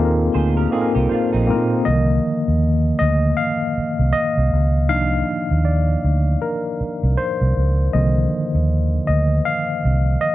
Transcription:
0.00 0.28 D#2 medium
0.00 0.71 A#3 medium
0.00 0.72 C4 medium
0.00 0.73 D#4 medium
0.00 0.74 F4 medium
0.00 1.87 G#4 loud
0.00 0.75 A4 medium
0.00 0.05 A#4 medium
0.05 0.65 A#4 medium
0.34 0.66 D2 medium
0.34 0.55 G#4 medium
0.34 0.55 C5 medium
0.57 0.71 G4 medium
0.57 0.71 A#4 medium
0.71 1.36 A#3 medium
0.71 1.37 C4 medium
0.71 1.37 D#4 medium
0.71 0.93 F4 medium
0.71 1.38 F4 medium
0.71 0.93 G#4 medium
0.71 0.81 A4 medium
0.81 1.41 A#4 medium
0.95 1.08 C2 medium
0.95 1.10 D#4 medium
0.95 1.09 G4 medium
1.09 1.32 D4 medium
1.09 1.31 F4 medium
1.09 1.81 C5 medium
1.33 1.51 A#1 medium
1.33 1.84 C4 medium
1.33 1.83 D#4 medium
1.47 1.80 A#2 medium
1.47 1.80 A#3 medium
1.47 1.80 C4 medium
1.47 1.80 D#4 medium
1.47 1.81 F4 medium
1.47 1.81 A#4 medium
1.85 2.18 C2 loud
1.85 2.39 D3 medium
1.85 2.39 D#3 medium
1.85 2.39 F3 soft
1.85 2.39 A#3 soft
1.85 2.57 D#5 loud
2.48 2.91 D#2 medium
2.99 3.32 D2 medium
2.99 3.34 D#5 loud
3.37 4.15 F5 loud
3.78 muted fingered electric bass stroke soft
3.99 4.11 C2 medium
4.13 4.91 D#5 loud
4.37 4.50 C2 medium
4.53 4.91 C#2 medium
4.89 5.22 C2 loud
4.89 7.89 F3 medium
4.89 7.89 A#3 soft
4.89 7.89 D4 medium
4.89 7.89 D#4 medium
4.89 5.67 F5 loud
5.51 5.95 D#2 medium
5.65 6.43 D5 medium
6.04 6.35 D2 medium
6.42 7.13 A#4 medium
6.81 muted fingered electric bass stroke soft
7.03 7.15 C2 medium
7.17 7.96 C5 loud
7.41 7.53 C2 medium
7.57 7.88 C#2 medium
7.93 8.25 C2 loud
7.93 9.04 D3 medium
7.93 9.03 D#3 medium
7.93 9.03 F3 medium
7.93 9.04 A#3 soft
7.93 8.65 D#5 medium
8.55 8.98 D#2 medium
9.07 9.39 D2 medium
9.07 9.46 D#5 medium
9.45 10.23 F5 loud
9.85 10.15 C2 loud
10.21 10.35 D#5 loud

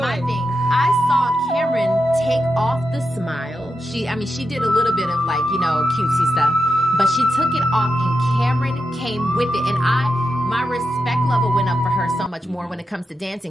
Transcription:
0.00 3.07 E2 medium
0.00 3.07 B2 medium
0.22 1.51 B5 loud
1.50 2.85 E5 medium
3.08 12.26 E2 medium
3.08 12.26 B2 medium
4.58 4.96 E6 medium
4.96 5.05 E6 medium
5.04 5.62 D6 medium
5.61 7.86 E6 medium
7.89 8.85 C6 medium
9.17 9.28 C#6 medium
9.28 9.80 D6 medium
9.78 10.47 C6 medium
10.46 12.26 B5 medium

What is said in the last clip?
my thing. I saw Cameron take off the smile. She, I mean, she did a little bit of like, you know, cutesy stuff, but she took it off and Cameron came with it. And I, my respect level went up for her so much more when it comes to dancing.